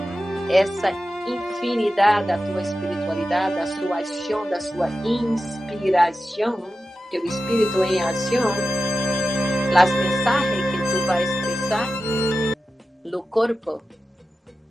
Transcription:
Already playing: F2 D4 D5 F5
0.16 G4 G5 A5
0.47 D6
0.77 F4 F5 A5
1.08 F5
1.40 D5
1.73 F5
2.06 G2 D4 B4 D5
2.41 D5
2.75 G5
3.08 B5
3.42 G5
3.75 D5
4.07 B4
4.41 D5
4.73 D2 G5
5.05 B5
5.37 G5
5.69 D5
6.00 B4
6.33 D5
6.65 G5
6.96 B5
7.26 C2 C5 E6
7.90 G6
8.49 D5
9.67 C5 A6
10.26 C5
10.85 C5 G6
11.14 A6
11.43 G6
11.71 E6
12.02 D2 A4 B4 F6
12.31 A6

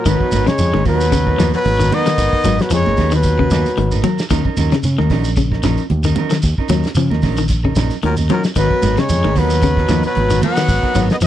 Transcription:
0.05 G#1 B2 D#3 F#3 B3 A#4 B4, muted clean electric guitar stroke, kick, closed hi-hat, high conga, shekere
0.20 B3 D#4 A#4, kick
0.32 G#1 F#3 B3 D#4 A#4, snare, closed hi-hat, high conga, shekere
0.47 C#3 G#3 C#5, snare, closed hi-hat, shekere
0.58 F2, closed hi-hat, high conga, shekere
0.73 G#1 D#3 B3 D#4 A#4, snare, high conga
0.84 D#2 B2 F#3 B3 D#4 A#4 B4, kick, open hi-hat, high conga, low conga, shekere
1.01 closed hi-hat, shekere
1.12 C#3, kick, closed hi-hat, shekere
1.26 B3 D#4 A#4, kick
1.37 D#2 F3 F#3 B3 D#4 A#4, snare, closed hi-hat, shekere
1.54 B2 F#3 B4, muted fingered electric bass stroke, snare, closed hi-hat, shekere
1.65 G#1, closed hi-hat, high conga, low conga
1.80 D#3 B3 D#4 A#4, shekere
1.91 D#3 F#3 B3 D#4 A#4 D#5, closed hi-hat, high conga, low conga, shekere
2.06 D#3, snare, closed hi-hat, shekere
2.18 G#1, kick, snare, closed hi-hat, high conga, shekere
2.33 D#4 A#4, kick
2.44 G#1 F#3 B3 D#4 A#4, closed hi-hat, high conga, shekere
2.59 B2 F#3 B4, snare, closed hi-hat, shekere
2.70 F2 C#3 F3 G#3 C#5, closed hi-hat, high conga, shekere
2.85 G#1 B3 D#4 A#4, snare, high conga
2.97 D#2 F#3 B3 D#4 A#4, kick, snare, open hi-hat, high conga, low conga, shekere
3.11 B2 D#3 F#3, closed hi-hat, shekere
3.16 B4
3.23 kick, closed hi-hat, high conga, shekere
3.39 C#3 B3 D#4 A#4, kick
3.50 D#2 F#3 B3 D#4 A#4, snare, closed hi-hat, shekere
3.66 muted fingered electric bass stroke, snare, closed hi-hat, shekere
3.77 G#1 D#3, closed hi-hat, high conga
3.91 B3 D#4 A#4, shekere
4.04 F#3 A#4, muted clean electric guitar stroke, closed hi-hat, high conga, low conga, shekere
4.19 snare, shekere
4.30 D#2 D#3 F#3 C#4 D#4 A#4, kick, closed hi-hat, shekere
4.45 C#4 D#4 A#4, kick
4.57 D#2 F#3 C#4 D#4 A#4, snare, closed hi-hat, high conga, shekere
4.72 C#3, snare, closed hi-hat, shekere
4.83 C#3, closed hi-hat, high conga, shekere
4.98 D#2 D#3 C#4 D#4 A#4, snare, high conga
5.10 A#1 F#3 C#4 D#4 A#4, kick, snare, open hi-hat, low conga, shekere
5.24 closed hi-hat, shekere
5.36 C#3, kick, closed hi-hat, high conga, shekere
5.52 C#4 D#4 A#4, kick, snare
5.63 A#1 F3 C#4 D#4 A#4, muted clean electric guitar stroke, snare, closed hi-hat, shekere
5.78 closed hi-hat, shekere
5.90 D#2, closed hi-hat, high conga, low conga
6.04 D#3 C#4 D#4 A#4, shekere
6.16 F#3 C#4 D#4 A#4, closed hi-hat, high conga, low conga, shekere
6.30 D#3, snare, closed hi-hat, shekere
6.42 D#2, kick, snare, closed hi-hat, high conga, shekere
6.58 C#4 D#4 A#4, kick
6.69 D#2 F#3 C#4 D#4 A#4, closed hi-hat, high conga, shekere
6.83 snare, closed hi-hat, shekere
6.95 C#3 F3, closed hi-hat, high conga, low conga, shekere
7.10 D#2 C#4 D#4 A#4, snare, high conga
7.22 A#1 F#3 C#4 D#4 A#4, kick, snare, open hi-hat, high conga, low conga, shekere
7.37 D#3, snare, closed hi-hat, shekere
7.48 kick, closed hi-hat, high conga, shekere
7.64 C#3 C#4 D#4 A#4, kick
7.76 A#1 F#3 C#4 D#4 A#4, snare, closed hi-hat, shekere
7.90 muted fingered electric bass stroke, snare, closed hi-hat, shekere
8.02 D#2 A#2 D#3 F#3 A#4, closed hi-hat, high conga
8.17 C#4 D#4 A#4, shekere
8.29 A#2 F#3 C#4 D#4 A#4, closed hi-hat, high conga, low conga, shekere
8.44 snare, shekere
8.55 G#1 B2 D#3 F#3 B3 D#4 A#4 B4, kick, closed hi-hat, high conga, shekere
8.71 B3 A#4, muted fingered electric bass stroke, muted clean electric guitar stroke, kick
8.82 G#1 F#3 B3 D#4 A#4, closed hi-hat, high conga, shekere
8.97 C#3 G#3 C#5, snare, closed hi-hat, shekere
9.09 F2, closed hi-hat, high conga, low conga, shekere
9.24 G#1 D#3 B3 D#4 A#4, snare, high conga
9.35 D#2 B2 F#3 B3 D#4 A#4 B4, kick, snare, open hi-hat, low conga, shekere
9.50 closed hi-hat, shekere
9.62 C#3, kick, closed hi-hat, high conga, shekere
9.77 B3 D#4 A#4, kick, snare
9.89 D#2 F3 F#3 B3 D#4 A#4, snare, closed hi-hat, shekere
10.03 B2 F#3 B4, muted fingered electric bass stroke, closed hi-hat, shekere
10.15 G#1, closed hi-hat, high conga, low conga
10.29 D#3 B3 A#4, shekere
10.41 F#3 B3 A#4 F#5, muted clean electric guitar stroke, closed hi-hat, high conga, low conga, shekere
10.45 B3
10.56 D#3, snare, closed hi-hat, shekere
10.68 G#1, kick, closed hi-hat, high conga, shekere
10.82 B3 D#4 A#4, kick
10.94 G#1 F#3 B3 D#4 A#4, closed hi-hat, high conga, shekere
11.10 D#3 B3 D#5, snare, closed hi-hat, shekere
11.21 F2 F3, closed hi-hat, shekere

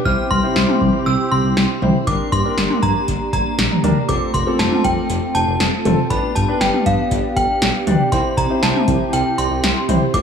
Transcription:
Already playing: G4
0.05 C2 C3 C4 E4 G4 C5 F6, kick
0.31 C2 C6, kick
0.43 E4 G4 C5
0.56 C2, snare
0.69 mid tom
0.81 C2, kick
1.06 C2 E6
1.31 C2 C6
1.44 C2
1.57 C2, snare
1.82 C2 E4 G4 C5, mid tom
2.07 G1 A#3 D4 G4 A#4 D6, kick, closed hi-hat
2.32 G2 C6, kick, closed hi-hat
2.45 D4 G4 A#4
2.58 G1, snare, closed hi-hat
2.70 mid tom
2.83 G2 A#5, kick, closed hi-hat
3.08 G1, kick, closed hi-hat
3.33 G1 A#5, kick, closed hi-hat
3.58 A#1, snare, closed hi-hat
3.71 mid tom
3.84 D2 D4 G4 A#4, closed hi-hat, mid tom
4.09 F1 A3 C4 F4 A4 D6, kick, closed hi-hat
4.34 F1 C6, kick, closed hi-hat
4.47 C4 F4 A4
4.59 F1 A5, snare, closed hi-hat
4.72 mid tom
4.84 F1 G5, kick, closed hi-hat
5.10 F1, closed hi-hat
5.35 F1 A5, closed hi-hat
5.48 F1
5.60 F1, snare, closed hi-hat
5.85 F1 C4 F4 A4, closed hi-hat, mid tom
6.10 G1 B3 D4 G4 B4 B5, kick, closed hi-hat
6.35 G2 A5, kick, closed hi-hat
6.48 D4 G4 B4
6.61 G1 G5, snare, closed hi-hat
6.74 mid tom
6.86 G2 F5, kick, closed hi-hat
7.11 G1, kick, closed hi-hat
7.36 G1 G5, kick, closed hi-hat
7.62 B1, snare, closed hi-hat
7.87 D2 D4 G4 D5, closed hi-hat, mid tom
8.12 C2 C3 C4 E4 G4 C5 C6, kick, closed hi-hat
8.37 C2 A#5, kick, closed hi-hat
8.50 E4 G4 C5
8.62 C2 A5, snare, closed hi-hat
8.75 mid tom
8.88 C2, kick, closed hi-hat
9.13 C2 G5, closed hi-hat
9.38 C2 C6, closed hi-hat
9.51 C2
9.64 C2, snare, closed hi-hat
9.89 C2 E4 G4 C5, closed hi-hat, mid tom
10.14 F1 A3 F4 A4 C5 D6, kick, closed hi-hat

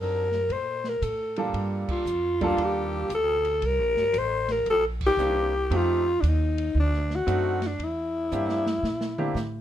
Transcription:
Already playing: F#2 F#3 C4 D4 D#4 A4
0.00 A#4
0.32 snare
0.49 A#2 C5, kick, ride
0.84 snare
0.89 A#4
1.02 A2 A4, kick, hi-hat pedal, ride
1.36 G3 A#3 D4 F4 A4, ride
1.53 G2, kick, ride
1.88 F4, muted upright bass stroke, kick, crash
2.05 F2, hi-hat pedal
2.41 G3 A#3 D4 F4 A4, kick, ride
2.57 D#2, kick, ride
2.64 G4
3.09 D2, kick, hi-hat pedal, ride
3.14 A4
3.45 ride
3.62 C2 A#4, kick, ride
3.79 A#1
3.95 G1, snare
4.13 A1, kick, hi-hat pedal, ride
4.18 C5
4.48 A#4, snare, ride
4.66 A#1, kick, ride
4.70 A4
5.01 kick, crash
5.07 G4
5.17 C2 A#3 C4 D4 E4 G4, hi-hat pedal
5.70 F2 A3 C4 D#4 F4 G4, ride
5.76 F4
6.21 D#2 D4, hi-hat pedal, ride
6.28 D#4
6.58 ride
6.75 D2, kick
6.80 D4
6.93 snare
7.10 snare
7.15 F#4
7.26 F#2 A3 C4 D4 D#4 F#4, kick, hi-hat pedal, ride
7.62 snare, ride
7.67 D4
7.79 E2, kick, ride
7.84 E4
8.32 G2 A#3 C4 D4 E4 G4, hi-hat pedal
8.49 snare
8.66 snare
8.83 A#2, snare
9.01 snare
9.18 A#3 C4 D4 E4 G4, mid tom
9.35 A2, snare, hi-hat pedal

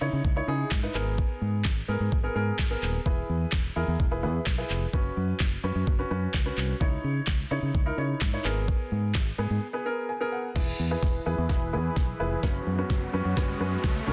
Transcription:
0.01 C#3 D#4 E4 C#5
0.13 C#3
0.25 C#2, kick
0.36 D#4 E4 C#5
0.48 C#3 D#4 E4 G#4
0.71 G#2, kick, snare, clap
0.83 D#4 E4 B4
0.95 G#1 B3 G#4 A#4, clap
1.18 kick
1.41 G#2
1.65 G#1, kick, snare, clap
1.88 G#2 B3 G#4 A#4
2.00 G#2
2.12 G#1, kick
2.23 B3 G#4 A#4
2.35 G#2 B3 G#4 A#4
2.59 G#1, kick, snare, clap
2.70 B3 G#4 A#4
2.82 D#1, clap
3.06 E1 E4 G#4 B4, kick
3.29 E2
3.52 E1, kick, snare, clap
3.76 E2 E4 G#4 A#4
3.88 E2
4.00 E1, kick
4.11 E4 G#4 B4
4.23 E2 E4 G#4 B4
4.47 B1, kick, snare, clap
4.58 E4 G#4 B4
4.70 F1, clap
4.93 F#1 C#4 F#4 B4, kick
5.17 F#2
5.40 F#1, kick, snare, clap
5.63 F#2 C#4 F#4 B4
5.75 F#2
5.87 F#1, kick
5.99 C#4 F#4 B4
6.10 F#2 C#4 F#4 B4
6.34 C#2, kick, snare, clap
6.45 C#4 F#4 B4
6.57 C2, clap
6.80 C#2 D#4 E4 C#5, kick
7.04 C#3
7.27 C#2, kick, snare, clap
7.51 C#3 D#4 E4 C#5
7.62 C#3
7.75 C#2, kick
7.86 D#4 E4 A#4
7.98 C#3 D#4 E4 C#5
8.21 G#2, kick, snare, clap
8.33 D#4 E4 C#5
8.45 G#1 B3 G#4 A#4, clap
8.68 kick
8.92 G#2
9.15 G#1, kick, snare, clap
9.38 G#2 B3 G#4 B4
9.50 G#2
9.73 B3 G#4 B4
9.86 B3 G#4 A#4
10.09 G#5
10.21 B3 G#4 A#4
10.32 F#5
10.56 E1 E3 E4 G#4 B4, kick, snare, crash, riser
10.79 E2
10.91 E4 G#4 B4
11.03 E1, kick, snare
11.26 E2 E4 G#4 B4
11.38 E2
11.49 E1 E4 G#4 B4, kick, snare
11.73 E2 E4 G#4 B4
11.96 B1, kick, snare
12.20 F1 E4 G#4 B4
12.43 F#1 B3 C#4 F#4 B4, kick, snare
12.67 F#2
12.78 C#4 F#4 B4
12.90 F#1, kick, snare
13.13 F#2 C#4 F#4 B4
13.25 F#2
13.37 F#1 C#4 F#4 B4, kick, snare
13.60 F#2 C#4 F#4 B4
13.84 C#2, kick, snare
14.07 C2 C#4 F#4 A#4

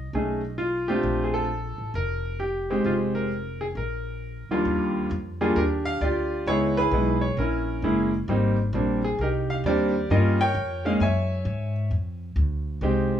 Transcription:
Already playing: D#5
0.13 B1 A3 C#4 D#4 G#4
0.58 F4
0.88 A3 C4 D4 F4 G4
1.03 A#1
1.24 G#4
1.34 A4
1.78 A1
1.94 F1 A#4
2.40 G4
2.70 G#3 C4 D#4 G4
2.84 F1 F4
3.15 A#4
3.61 G#4
3.75 A#1 A#4
4.49 D#2 G3 A#3 D4 F4, muted upright bass stroke
4.65 D#2
5.11 F2
5.41 G3 A#3 D4 F4 G#4
5.56 D#2 D4 G4 A#4
5.85 F5
6.01 D2 F4 G4 D5
6.47 C#2 G#3 B3 D#4 E4 G#4 C#5
6.77 E4 G#4 B4
6.91 B1 G#3 B3 D#4 E4
7.21 C#5
7.37 A#1 C#4 E4 A#4
7.82 F#1 G#3 A#3 C#4 E4
8.28 G#1 G3 A#3 C4 D#4
8.73 A#1 G3 A#3 C4 D4
9.04 G#4
9.19 C2 D#4 G4 A#4
9.50 F5
9.64 D#2 G3 A#3 C4 D4 G4 A#4 D5
10.10 G2 G3 A#3 C#4 F4 A#4 D#5
10.41 A#4 C#5 G5
10.55 F2
10.85 G#3 A#3 C#4 D#4 F5
11.00 F#2 C#5 E5 G#5
11.45 G#2
11.91 F2
12.36 D2
12.81 C2 G#3 C4 D#4 G4

